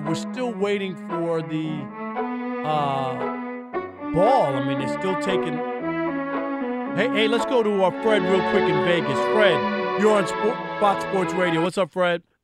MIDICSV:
0, 0, Header, 1, 6, 480
1, 0, Start_track
1, 0, Key_signature, 3, "major"
1, 0, Tempo, 523560
1, 1513, Time_signature, 4, 2, 24, 8
1, 6778, Tempo, 534283
1, 8698, Tempo, 551978
1, 10550, End_track
2, 0, Start_track
2, 0, Title_t, "Violin section"
2, 0, Program_c, 0, 48
2, 63, Note_on_c, 0, 76, 35
2, 424, Note_off_c, 0, 76, 0
2, 1035, Note_on_c, 0, 76, 45
2, 1392, Note_off_c, 0, 76, 0
2, 1988, Note_on_c, 0, 78, 45
2, 2350, Note_off_c, 0, 78, 0
2, 2955, Note_on_c, 0, 76, 51
2, 3308, Note_off_c, 0, 76, 0
2, 3903, Note_on_c, 0, 73, 52
2, 4258, Note_off_c, 0, 73, 0
2, 4860, Note_on_c, 0, 74, 54
2, 5214, Note_off_c, 0, 74, 0
2, 5812, Note_on_c, 0, 71, 49
2, 6174, Note_off_c, 0, 71, 0
2, 6780, Note_on_c, 0, 73, 51
2, 7137, Note_off_c, 0, 73, 0
2, 7265, Note_on_c, 0, 73, 48
2, 8182, Note_off_c, 0, 73, 0
2, 8220, Note_on_c, 0, 74, 43
2, 9163, Note_off_c, 0, 74, 0
2, 9182, Note_on_c, 0, 73, 36
2, 9659, Note_off_c, 0, 73, 0
2, 9669, Note_on_c, 0, 73, 34
2, 10138, Note_off_c, 0, 73, 0
2, 10144, Note_on_c, 0, 71, 31
2, 10550, Note_off_c, 0, 71, 0
2, 10550, End_track
3, 0, Start_track
3, 0, Title_t, "Violin section"
3, 0, Program_c, 1, 48
3, 64, Note_on_c, 1, 71, 41
3, 425, Note_off_c, 1, 71, 0
3, 1031, Note_on_c, 1, 71, 40
3, 1390, Note_off_c, 1, 71, 0
3, 1997, Note_on_c, 1, 71, 44
3, 2354, Note_off_c, 1, 71, 0
3, 2956, Note_on_c, 1, 71, 47
3, 3308, Note_off_c, 1, 71, 0
3, 3909, Note_on_c, 1, 69, 50
3, 4261, Note_off_c, 1, 69, 0
3, 4855, Note_on_c, 1, 71, 49
3, 5211, Note_off_c, 1, 71, 0
3, 5821, Note_on_c, 1, 68, 48
3, 6179, Note_off_c, 1, 68, 0
3, 6770, Note_on_c, 1, 69, 50
3, 7132, Note_off_c, 1, 69, 0
3, 7264, Note_on_c, 1, 69, 52
3, 8181, Note_off_c, 1, 69, 0
3, 8215, Note_on_c, 1, 71, 43
3, 9179, Note_off_c, 1, 71, 0
3, 9183, Note_on_c, 1, 69, 37
3, 9657, Note_off_c, 1, 69, 0
3, 9671, Note_on_c, 1, 69, 36
3, 10139, Note_off_c, 1, 69, 0
3, 10147, Note_on_c, 1, 68, 35
3, 10550, Note_off_c, 1, 68, 0
3, 10550, End_track
4, 0, Start_track
4, 0, Title_t, "Viola section"
4, 0, Program_c, 2, 48
4, 56, Note_on_c, 2, 64, 40
4, 420, Note_off_c, 2, 64, 0
4, 1024, Note_on_c, 2, 64, 48
4, 1387, Note_off_c, 2, 64, 0
4, 1992, Note_on_c, 2, 69, 47
4, 2352, Note_off_c, 2, 69, 0
4, 2950, Note_on_c, 2, 68, 51
4, 3305, Note_off_c, 2, 68, 0
4, 3900, Note_on_c, 2, 66, 48
4, 4256, Note_off_c, 2, 66, 0
4, 4856, Note_on_c, 2, 66, 60
4, 5212, Note_off_c, 2, 66, 0
4, 5820, Note_on_c, 2, 64, 50
4, 6179, Note_off_c, 2, 64, 0
4, 6782, Note_on_c, 2, 64, 55
4, 7138, Note_off_c, 2, 64, 0
4, 7267, Note_on_c, 2, 66, 49
4, 8183, Note_off_c, 2, 66, 0
4, 8219, Note_on_c, 2, 66, 49
4, 9162, Note_off_c, 2, 66, 0
4, 9183, Note_on_c, 2, 64, 38
4, 9660, Note_off_c, 2, 64, 0
4, 9671, Note_on_c, 2, 64, 36
4, 10137, Note_off_c, 2, 64, 0
4, 10147, Note_on_c, 2, 64, 34
4, 10550, Note_off_c, 2, 64, 0
4, 10550, End_track
5, 0, Start_track
5, 0, Title_t, "Cello section"
5, 0, Program_c, 3, 48
5, 0, Note_on_c, 3, 56, 51
5, 292, Note_off_c, 3, 56, 0
5, 305, Note_on_c, 3, 54, 52
5, 541, Note_on_c, 3, 56, 53
5, 548, Note_off_c, 3, 54, 0
5, 1029, Note_off_c, 3, 56, 0
5, 1029, Note_on_c, 3, 52, 54
5, 1502, Note_off_c, 3, 52, 0
5, 1505, Note_on_c, 3, 54, 58
5, 1626, Note_off_c, 3, 54, 0
5, 1637, Note_on_c, 3, 56, 52
5, 1747, Note_on_c, 3, 57, 61
5, 1754, Note_off_c, 3, 56, 0
5, 1985, Note_off_c, 3, 57, 0
5, 1995, Note_on_c, 3, 59, 67
5, 3167, Note_off_c, 3, 59, 0
5, 3428, Note_on_c, 3, 66, 70
5, 3501, Note_off_c, 3, 66, 0
5, 3666, Note_on_c, 3, 62, 68
5, 4132, Note_off_c, 3, 62, 0
5, 4143, Note_on_c, 3, 61, 60
5, 4381, Note_off_c, 3, 61, 0
5, 4381, Note_on_c, 3, 62, 66
5, 4854, Note_on_c, 3, 59, 70
5, 4858, Note_off_c, 3, 62, 0
5, 5333, Note_off_c, 3, 59, 0
5, 5335, Note_on_c, 3, 64, 71
5, 5571, Note_off_c, 3, 64, 0
5, 5578, Note_on_c, 3, 61, 69
5, 6057, Note_on_c, 3, 59, 63
5, 6061, Note_off_c, 3, 61, 0
5, 6291, Note_on_c, 3, 61, 66
5, 6299, Note_off_c, 3, 59, 0
5, 6772, Note_on_c, 3, 57, 63
5, 6776, Note_off_c, 3, 61, 0
5, 7256, Note_off_c, 3, 57, 0
5, 7256, Note_on_c, 3, 61, 64
5, 7494, Note_off_c, 3, 61, 0
5, 7497, Note_on_c, 3, 57, 63
5, 7975, Note_off_c, 3, 57, 0
5, 7976, Note_on_c, 3, 56, 58
5, 8210, Note_off_c, 3, 56, 0
5, 8214, Note_on_c, 3, 57, 59
5, 8376, Note_off_c, 3, 57, 0
5, 8382, Note_on_c, 3, 59, 49
5, 8541, Note_off_c, 3, 59, 0
5, 8541, Note_on_c, 3, 57, 53
5, 8697, Note_on_c, 3, 56, 55
5, 8702, Note_off_c, 3, 57, 0
5, 8929, Note_on_c, 3, 54, 42
5, 8932, Note_off_c, 3, 56, 0
5, 8999, Note_off_c, 3, 54, 0
5, 9172, Note_on_c, 3, 54, 49
5, 9651, Note_off_c, 3, 54, 0
5, 9663, Note_on_c, 3, 52, 40
5, 10550, Note_off_c, 3, 52, 0
5, 10550, End_track
6, 0, Start_track
6, 0, Title_t, "Double bass section"
6, 0, Program_c, 4, 48
6, 549, Note_on_c, 4, 35, 53
6, 931, Note_off_c, 4, 35, 0
6, 1513, Note_on_c, 4, 39, 54
6, 1891, Note_off_c, 4, 39, 0
6, 2473, Note_on_c, 4, 40, 61
6, 2850, Note_off_c, 4, 40, 0
6, 3422, Note_on_c, 4, 42, 68
6, 3799, Note_off_c, 4, 42, 0
6, 4376, Note_on_c, 4, 38, 67
6, 4755, Note_off_c, 4, 38, 0
6, 5335, Note_on_c, 4, 40, 63
6, 5716, Note_off_c, 4, 40, 0
6, 6300, Note_on_c, 4, 37, 64
6, 6679, Note_off_c, 4, 37, 0
6, 7267, Note_on_c, 4, 42, 50
6, 8183, Note_off_c, 4, 42, 0
6, 8218, Note_on_c, 4, 38, 45
6, 9162, Note_off_c, 4, 38, 0
6, 9188, Note_on_c, 4, 40, 42
6, 10550, Note_off_c, 4, 40, 0
6, 10550, End_track
0, 0, End_of_file